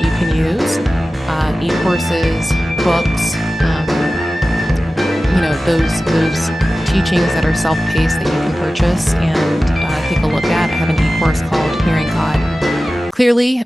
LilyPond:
<<
  \new Staff \with { instrumentName = "Lead electric guitar" } { \time 4/4 \key a \minor \tempo 4 = 110 a''8 r2 r8 a''4 | d'''4 d'''4 a''8 a''4.~ | a''8 r8 g''16 e''16 a''16 g''16 e''16 a''16 g''16 e''16 a''16 g''16 e''16 a''16 | a''2. r4 |
r4. r16 d'''16 r16 d'''16 r16 c'''16 d'''16 c'''16 d'''8 | c'''8 r8 e''16 d''16 c''16 d''16 e''8 e''4 r8 | }
  \new Staff \with { instrumentName = "Picked electric bass" } { \clef bass \time 4/4 \key a \minor a,,8 e,8 g,8 e,8 c,8 a,,8 a,,8 e,8 | a,,8 e,8 c,8 a,,8 a,,8 e,8 d,8 f,8 | a,,8 e,8 g,8 e,8 c,8 a,,8 a,,8 e,8 | a,,8 e,8 c,8 a,,8 a,,8 e,8 d,8 f,8 |
a,,8 e,8 g,8 e,8 c,8 a,,8 a,,8 e,8 | a,,8 e,8 c,8 a,,8 a,,8 e,8 d,8 f,8 | }
  \new DrumStaff \with { instrumentName = "Drums" } \drummode { \time 4/4 <hho bd>8 bd8 <hho sn>8 bd8 hho8 bd8 <hho sn>4 | <hho bd>8 bd8 <hho sn>8 bd8 hho8 bd8 <hho sn>4 | <hho bd>16 sn16 bd8 <hho sn>8 <bd sn>8 hho8 bd8 <hho sn>4 | <hho bd>16 sn16 bd8 <hho sn>8 bd8 hho8 bd8 <hho sn>4 |
<hho bd>8 bd8 <hho sn>8 bd8 hho8 bd8 <hho sn>4 | <hho bd>8 bd8 <hho sn>8 bd8 hho8 bd8 <hho sn>4 | }
>>